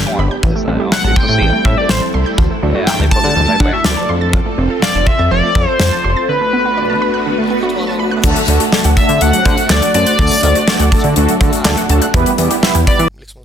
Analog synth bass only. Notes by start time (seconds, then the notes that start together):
0.19 G1
0.43 A1
0.68 A1
1.04 A1
1.29 A2
1.41 A1
1.65 A2
1.90 A1
2.14 C2
2.38 D2
2.63 D2
2.99 D2
3.24 D3
3.36 D2
3.60 D3
3.85 D2
4.09 F2
4.58 F1
4.95 F1
5.19 F2
5.31 F1
5.55 F2
5.80 F2
6.04 F1
8.24 D2
8.48 D2
8.85 D2
9.09 D3
9.21 D2
9.45 D3
9.70 D2
9.94 F#2
10.19 D2
10.43 D2
10.80 D2
11.04 D3
11.16 D2
11.41 D3
11.65 D2
11.90 D2
12.14 E2
12.38 E2
12.75 E2
12.99 E3